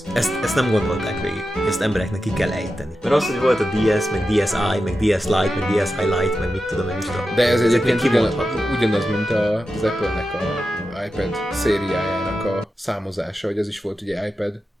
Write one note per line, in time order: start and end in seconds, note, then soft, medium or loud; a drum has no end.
0.00 0.39 E2 medium
0.05 0.23 F#2 medium
0.05 0.23 E3 medium
0.05 0.24 G3 medium
0.05 0.24 C#4 loud
0.05 0.23 E4 medium
0.24 0.42 A2 medium
0.24 0.43 C#4 soft
0.24 0.42 E4 medium
0.24 0.42 G4 loud
0.42 0.61 A1 medium
0.42 1.13 A2 medium
0.42 0.61 E4 loud
0.61 0.82 G4 medium
0.61 muted upright bass stroke medium
0.78 0.97 C#2 medium
0.78 0.97 E3 medium
0.78 0.98 G3 loud
0.78 0.98 C#4 medium
0.78 0.97 E4 loud
0.78 0.98 A4 medium
0.98 1.18 C#4 soft
0.98 1.16 E4 medium
0.98 1.35 G4 medium
0.98 muted upright bass stroke medium
1.16 1.34 E2 medium
1.16 1.87 E2 medium
1.35 1.57 G4 loud
1.35 muted upright bass stroke medium
1.54 1.71 C#2 medium
1.54 1.72 E3 medium
1.54 1.72 G3 medium
1.54 1.73 C#4 medium
1.54 1.70 E4 loud
1.54 1.73 A4 loud
1.72 1.91 C#4 soft
1.72 1.90 E4 medium
1.72 muted upright bass stroke medium
1.91 2.09 A1 medium
1.91 2.62 A2 medium
2.10 muted upright bass stroke medium
2.28 2.45 D2 medium
2.28 2.46 E3 medium
2.28 2.46 G3 loud
2.28 2.47 C#4 loud
2.28 2.45 E4 medium
2.46 2.66 C#4 soft
2.46 2.64 E4 medium
2.46 muted upright bass stroke medium
2.64 2.82 E2 medium
2.64 3.36 E2 medium
2.84 muted upright bass stroke medium
3.02 3.20 F#2 medium
3.02 3.20 E3 medium
3.02 3.20 G3 loud
3.02 3.21 C#4 loud
3.02 3.19 E4 loud
3.20 3.38 F#1 medium
3.20 3.40 C#4 soft
3.20 3.38 E4 medium
3.20 3.39 G4 medium
3.39 3.56 E1 medium
3.39 4.10 E2 medium
3.39 3.58 E4 loud
3.57 3.77 G4 medium
3.57 muted upright bass stroke medium
3.75 3.93 G#1 medium
3.75 3.93 D3 medium
3.75 3.94 G#3 loud
3.75 3.94 B3 loud
3.75 3.93 E4 loud
3.75 3.95 G4 medium
3.95 4.14 B3 medium
3.95 4.13 E4 medium
3.95 4.31 G4 medium
3.95 muted upright bass stroke medium
4.12 4.30 B1 medium
4.12 4.49 G#2 medium
4.31 4.52 G4 medium
4.31 muted upright bass stroke medium
4.50 4.68 G#1 medium
4.50 4.86 A2 medium
4.50 4.68 E4 loud
4.86 5.04 B1 medium
4.86 5.58 B2 medium
5.05 muted upright bass stroke medium
5.23 5.41 E2 medium
5.23 5.41 D#3 medium
5.23 5.42 A3 medium
5.23 5.42 B3 medium
5.23 5.41 F#4 loud
5.42 5.61 B3 medium
5.42 5.61 D4 loud
5.42 5.60 F#4 medium
5.42 muted upright bass stroke medium
5.61 5.78 F#2 medium
5.61 6.32 F#2 medium
5.61 5.79 B3 loud
5.80 5.99 G4 medium
5.98 6.15 G#2 medium
5.98 6.16 D#3 medium
5.98 6.16 A3 loud
5.98 6.17 B3 medium
5.98 6.15 F#4 medium
5.98 6.36 A4 loud
6.16 6.34 B2 medium
6.16 6.35 B3 medium
6.16 6.34 F#4 medium
6.34 6.52 B1 medium
6.34 7.05 B2 medium
6.34 6.53 B4 loud
6.54 6.72 B4 loud
6.70 6.89 D#2 medium
6.70 6.89 D#3 medium
6.70 6.89 A3 medium
6.70 6.90 B3 medium
6.70 6.88 F#4 loud
6.89 7.09 B3 soft
6.89 7.10 D4 medium
6.89 7.07 F#4 medium
6.89 muted upright bass stroke medium
7.07 7.25 F#2 medium
7.07 7.43 G#2 medium
7.07 7.26 B3 loud
7.26 7.44 G4 loud
7.26 muted upright bass stroke medium
7.44 7.62 F#2 medium
7.44 7.81 F#2 medium
7.44 7.84 A4 medium
7.63 muted upright bass stroke medium
7.81 7.99 E1 loud
7.81 8.53 E2 loud
7.81 8.01 B4 loud
8.01 8.19 G#4 loud
8.01 muted upright bass stroke medium
8.18 8.37 A1 medium
8.18 8.37 D3 loud
8.18 8.37 G#3 medium
8.18 8.38 B3 medium
8.18 8.36 E4 loud
8.37 8.56 B3 medium
8.37 8.55 E4 medium
8.37 8.57 E4 loud
8.37 muted upright bass stroke medium
8.56 8.73 B1 loud
8.56 9.27 B2 loud
8.56 8.96 G4 loud
8.74 muted upright bass stroke medium
8.92 9.10 C#2 medium
8.92 9.11 D3 medium
8.92 9.11 G#3 medium
8.92 9.11 B3 medium
8.92 9.10 E4 medium
8.92 9.12 D5 loud
9.11 9.29 E2 medium
9.11 9.30 B3 medium
9.11 9.29 E4 medium
9.11 9.48 B4 loud
9.30 9.48 E1 medium
9.30 10.00 E2 medium
9.49 muted upright bass stroke medium
9.66 9.84 G#1 medium
9.66 9.84 D3 medium
9.66 9.85 G#3 medium
9.66 9.85 B3 medium
9.66 9.84 E4 medium
9.85 10.04 B3 medium
9.85 10.03 E4 medium
9.85 10.01 E4 loud
9.85 muted upright bass stroke medium
10.02 10.21 B1 medium
10.02 10.74 B2 medium
10.02 10.41 G4 loud
10.40 10.58 G#1 medium
10.40 10.58 D3 medium
10.40 10.58 G#3 medium
10.40 10.58 B3 medium
10.40 10.56 E4 loud
10.40 10.60 D5 loud
10.57 10.77 B3 soft
10.57 10.76 E4 medium
10.57 10.77 G#4 loud
10.57 muted upright bass stroke medium
10.77 10.95 E1 loud
10.77 11.47 E2 medium
10.96 muted upright bass stroke medium
11.12 11.32 A1 medium
11.12 11.31 D3 medium
11.12 11.32 G#3 medium
11.12 11.32 B3 medium
11.12 11.31 E4 medium
11.32 11.53 B3 medium
11.32 11.52 B3 medium
11.32 11.50 E4 medium
11.32 muted upright bass stroke medium
11.51 11.68 B1 medium
11.51 12.21 B2 medium
11.51 11.69 D4 medium
11.69 11.88 E4 medium
11.69 muted upright bass stroke medium
11.88 12.06 C#2 medium
11.88 12.06 D3 medium
11.88 12.06 G#3 loud
11.88 12.06 B3 medium
11.88 12.60 E4 loud
11.88 12.04 E4 loud
12.06 12.24 E2 medium
12.06 12.25 B3 medium
12.06 12.24 E4 medium
12.24 12.42 A1 medium
12.24 12.64 A2 medium
12.44 muted upright bass stroke medium